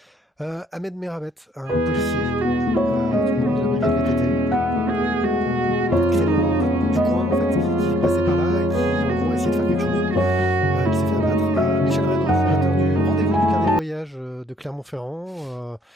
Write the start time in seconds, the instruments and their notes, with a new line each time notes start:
1.69 felt piano E2 B4, cello G#4
1.97 felt piano G#3
2.21 felt piano B2
2.41 felt piano B3, cello F#4
2.67 felt piano A3
2.76 cello E4, felt piano C#5
2.90 felt piano B3
3.12 felt piano G#3 D#5, cello C#4
3.37 felt piano B2
3.48 cello B3
3.61 felt piano G#3
3.82 felt piano E2 E5, cello C#4
4.06 felt piano B2
4.31 felt piano G#3
4.52 felt piano B3 F#5, cello B3
4.75 felt piano A3
4.90 cello G#4
4.98 felt piano B3
5.23 felt piano G#3, cello F#4
5.46 felt piano B2
5.68 felt piano G#3
5.92 felt piano F2 C#5, cello F4
6.14 felt piano G#3
6.28 cello D#4
6.37 felt piano F3
6.60 felt piano B3, cello C#4
6.83 felt piano A3
6.96 cello B3, felt piano D#5
7.06 felt piano B3
7.30 felt piano G#3 C#5, cello C#4
7.55 felt piano F3
7.68 cello F4
7.78 felt piano G#3
8.02 felt piano F2 C#5, cello F4
8.27 felt piano F3
8.50 felt piano G#3
8.74 felt piano B3 B4, cello G#4
8.97 felt piano A3
9.09 cello F#4
9.21 felt piano B3
9.45 felt piano G#3, cello F4
9.69 felt piano F3
9.79 cello G#4
9.92 felt piano G#3
10.15 felt piano F#2 C#5, cello F#4
10.39 felt piano F#3
10.62 felt piano C#3
10.86 felt piano A3, cello E4
11.11 felt piano G#3
11.20 cello D#4, felt piano D#5
11.34 felt piano A3
11.56 felt piano F#3 E5, cello C#4
11.80 felt piano C#3
11.91 cello E4
12.04 felt piano F#3
12.27 felt piano F#2 F#5, cello D#4
12.50 felt piano C#3
12.61 cello C#4
12.75 felt piano F#3
12.96 felt piano A3, cello D#4
13.21 felt piano G#3
13.32 cello E4, felt piano G#5
13.43 felt piano A3
13.65 felt piano F#3 A5, cello D#4